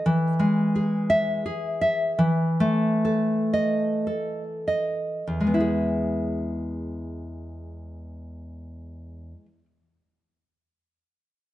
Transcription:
0.06 2.14 E3 medium
0.39 1.44 G#3 soft
0.75 1.44 G#4 soft
1.10 1.66 E5 medium
1.46 2.19 G#4 soft
1.81 2.19 E5 medium
2.19 5.22 E3 medium
2.60 4.07 A3 medium
3.05 4.06 A4 soft
3.53 4.43 D#5 medium
4.07 5.26 A4 soft
4.68 5.26 D#5 soft
5.27 9.32 E2 soft
5.41 9.45 G#3 soft
5.47 9.52 B3 soft
5.54 9.59 E4 soft
5.60 9.65 G#4 soft

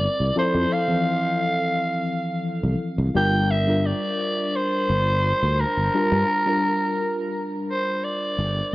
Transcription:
0.00 0.32 G3 medium
0.00 0.32 C4 medium
0.00 0.33 E4 medium
0.00 0.33 A#4 medium
0.00 0.37 D5 loud
0.20 0.30 C2 medium
0.35 0.84 F3 medium
0.35 0.85 C4 medium
0.35 0.85 E4 medium
0.35 0.85 A4 loud
0.35 0.75 C5 loud
0.55 0.65 F2 medium
0.73 2.81 F5 loud
0.88 3.12 E3 medium
0.88 3.11 F3 medium
0.88 3.11 C4 medium
0.88 3.12 A4 medium
2.63 2.74 C2 medium
2.98 3.09 C2 loud
3.15 3.92 G1 loud
3.15 3.64 G3 medium
3.15 3.64 D4 medium
3.15 3.64 F4 medium
3.15 3.64 A#4 loud
3.15 3.53 G5 loud
3.51 3.88 E5 loud
3.67 5.90 G3 medium
3.67 5.90 D4 medium
3.67 5.91 F4 medium
3.67 5.91 A#4 medium
3.86 4.57 D5 loud
4.56 5.62 C5 loud
4.90 5.31 G1 medium
5.43 5.64 D2 medium
5.61 7.43 A#4 loud
5.77 5.88 G1 medium
5.94 6.43 G3 medium
5.94 6.43 D4 medium
5.94 6.43 F4 medium
5.94 6.44 A#4 loud
6.12 6.23 G2 loud
6.46 8.69 G3 medium
6.46 8.69 D4 medium
6.46 8.70 F4 medium
6.46 8.70 A#4 medium
7.70 8.06 C5 loud
8.04 8.75 D5 loud
8.38 8.60 G1 loud

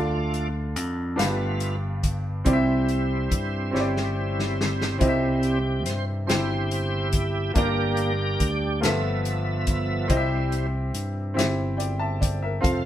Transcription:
0.00 0.76 D2 medium
0.00 1.14 D3 medium
0.00 0.48 A3 soft
0.00 0.48 D4 soft
0.00 0.95 D4 medium
0.00 0.48 F4 medium
0.00 0.96 F4 medium
0.00 0.96 A4 medium
0.00 0.96 F5 medium
0.34 closed hi-hat soft
0.76 1.15 F2 medium
0.76 closed hi-hat medium
1.16 2.42 G1 medium
1.16 2.41 G2 medium
1.16 1.75 A3 soft
1.16 1.76 B3 soft
1.16 2.23 D4 medium
1.16 2.23 G4 medium
1.16 2.24 B4 medium
1.16 2.24 F5 medium
1.16 snare medium
1.16 closed hi-hat medium
1.20 1.76 F4 soft
1.60 closed hi-hat soft
2.03 kick medium
2.03 closed hi-hat medium
2.44 3.27 C2 medium
2.44 3.69 C3 medium
2.44 4.97 G3 soft
2.44 3.51 C4 medium
2.44 4.97 C4 soft
2.44 3.51 E4 medium
2.44 4.98 E4 soft
2.44 3.51 G4 medium
2.44 2.53 D5 medium
2.44 kick medium
2.44 closed hi-hat medium
2.53 3.55 E5 medium
2.88 closed hi-hat soft
3.31 3.70 G2 medium
3.31 kick medium
3.31 closed hi-hat medium
3.71 4.97 G1 medium
3.71 4.78 C4 medium
3.71 4.78 E4 medium
3.71 4.79 G4 medium
3.71 3.80 C#5 medium
3.75 snare soft
3.80 4.82 D5 medium
3.97 snare soft
4.39 snare medium
4.61 snare medium
4.81 snare medium
4.99 5.87 C2 medium
4.99 6.24 C3 medium
4.99 5.58 G3 soft
4.99 6.05 C4 medium
4.99 6.06 E4 medium
4.99 6.06 G4 medium
4.99 5.08 D#5 medium
4.99 kick medium
4.99 closed hi-hat medium
5.03 5.59 C4 soft
5.03 5.59 E4 medium
5.08 6.10 E5 medium
5.43 5.84 G4 medium
5.43 closed hi-hat soft
5.86 6.30 G2 medium
5.86 6.05 C5 medium
5.86 snare soft
5.86 closed hi-hat medium
6.27 7.52 G1 medium
6.27 7.33 C4 medium
6.27 6.34 D4 soft
6.27 7.52 E4 medium
6.27 7.33 G4 soft
6.27 7.52 G4 medium
6.27 7.09 C5 medium
6.27 7.34 G5 medium
6.27 snare medium
6.27 closed hi-hat medium
6.34 7.36 E4 soft
6.71 closed hi-hat soft
7.12 kick medium
7.12 closed hi-hat medium
7.54 8.36 G1 medium
7.54 8.79 G2 soft
7.54 8.12 G3 soft
7.54 8.60 A#3 medium
7.54 8.13 A#3 soft
7.54 8.61 D4 medium
7.54 8.61 G4 medium
7.54 8.61 D5 medium
7.54 kick medium
7.54 closed hi-hat medium
7.58 8.80 D4 medium
7.58 8.80 G4 medium
7.58 8.48 A#4 medium
7.97 closed hi-hat soft
8.40 8.85 D2 medium
8.40 kick medium
8.40 closed hi-hat medium
8.80 10.06 G1 medium
8.80 10.06 G2 medium
8.80 10.06 F3 soft
8.80 8.88 A#3 medium
8.80 9.87 F4 medium
8.80 9.88 A4 medium
8.80 9.88 E5 medium
8.80 snare medium
8.80 closed hi-hat medium
8.85 10.07 A3 soft
8.85 10.07 B3 soft
8.85 9.90 B3 medium
8.85 10.07 E5 soft
9.25 closed hi-hat soft
9.67 kick medium
9.67 closed hi-hat medium
10.08 10.91 C2 medium
10.08 11.33 C3 medium
10.08 10.66 G3 soft
10.08 11.14 C4 medium
10.08 10.67 C4 soft
10.08 11.15 E4 medium
10.08 10.67 E4 medium
10.08 11.15 G4 medium
10.08 10.17 D#5 medium
10.08 kick medium
10.08 closed hi-hat medium
10.17 11.19 E5 medium
10.52 closed hi-hat soft
10.94 11.34 G2 medium
10.94 closed hi-hat medium
11.34 12.60 G1 medium
11.34 12.41 C4 medium
11.34 12.41 E4 medium
11.34 12.41 G4 medium
11.34 11.79 E5 medium
11.39 snare medium
11.39 closed hi-hat medium
11.77 11.99 D5 soft
11.77 11.98 G5 medium
11.77 closed hi-hat soft
11.99 12.21 E5 medium
11.99 12.20 A5 medium
12.20 12.42 D5 soft
12.20 12.41 G5 soft
12.20 kick medium
12.20 closed hi-hat medium
12.42 12.84 A#4 soft
12.42 12.83 E5 medium
12.61 12.85 F1 medium
12.61 12.85 A3 soft
12.61 12.85 C4 medium
12.61 12.85 C4 soft
12.61 12.85 F4 medium
12.61 12.85 F4 soft
12.61 12.85 A4 medium
12.61 12.85 F5 medium
12.61 kick loud
12.61 closed hi-hat medium

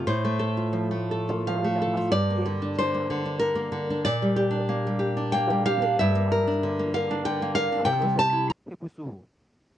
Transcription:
0.07 2.11 A2 medium
0.07 1.43 C5 loud
0.25 0.90 A3 medium
0.39 1.10 A4 medium
0.57 1.28 F4 soft
0.73 1.46 F3 soft
0.91 1.63 A3 medium
1.11 1.80 A4 medium
1.29 1.96 F4 medium
1.47 2.12 F3 medium
1.47 2.12 F5 loud
1.64 2.15 A3 medium
1.82 2.15 A4 medium
1.97 2.14 F4 medium
2.12 4.03 G2 medium
2.12 2.76 D5 loud
2.30 2.93 A#3 medium
2.46 2.78 D3 medium
2.62 3.24 D4 medium
2.79 3.09 D3 medium
2.79 3.39 C5 loud
2.94 3.54 A#3 medium
3.10 3.40 D3 medium
3.25 3.89 D4 medium
3.39 3.71 D3 medium
3.39 4.03 A#4 loud
3.55 4.06 A#3 medium
3.72 4.06 D3 medium
3.90 4.07 D4 medium
4.05 5.95 A#2 medium
4.05 5.30 D5 loud
4.22 4.85 G3 medium
4.36 4.98 G4 medium
4.51 5.16 D4 medium
4.69 5.33 A#3 medium
4.87 5.49 G3 medium
4.99 5.65 G4 medium
5.17 5.81 D4 medium
5.32 5.99 A#3 medium
5.32 5.65 G5 loud
5.50 5.99 G3 medium
5.66 5.99 G4 medium
5.66 5.98 F5 loud
5.82 5.99 D4 medium
5.99 7.85 G2 loud
5.99 6.90 E5 loud
6.15 6.78 A#3 medium
6.32 6.94 A#4 medium
6.47 6.96 D4 medium
6.63 7.24 D3 medium
6.79 7.41 A#3 medium
6.94 7.55 A#4 medium
6.94 7.24 F5 loud
7.11 7.42 D4 medium
7.25 7.72 D3 medium
7.25 7.55 G5 loud
7.42 7.89 A#3 medium
7.55 7.88 A#4 medium
7.55 7.85 F5 loud
7.72 7.88 D4 medium
7.85 8.52 C3 medium
7.85 8.17 G5 loud
8.02 8.52 G3 medium
8.19 8.52 G4 medium
8.19 8.49 A5 loud
8.33 8.52 E4 medium

